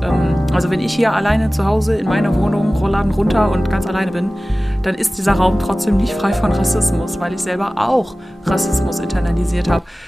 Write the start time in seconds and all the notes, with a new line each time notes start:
0.07 C2 D3 A#3 C4 D4 G4
0.13 D#3
0.73 muted fingered electric bass stroke
1.29 D2
2.06 D#3 A#3 C4 D4 F4, muted fingered electric bass stroke
2.32 A#1
2.72 C2
2.89 E1
3.26 F1 F3 G#3 C4 D#4 F#4
3.36 G4
3.93 muted fingered electric bass stroke
4.49 G1
5.12 muted fingered electric bass stroke
5.26 F1 F3 G#3 C4 D#4 F4
5.70 muted fingered electric bass stroke
5.91 G1 G4 C5
6.08 A#4 D#5
6.32 A1 C5 F5
6.46 A#1 F3 G#3 C4 D4 G4
7.13 muted fingered electric bass stroke
8.46 F3 G#3 C4 D4 G4, muted fingered electric bass stroke
8.73 C2
9.13 G#1
9.29 A1
9.66 A#1 F3 G#3 C4 D4 G4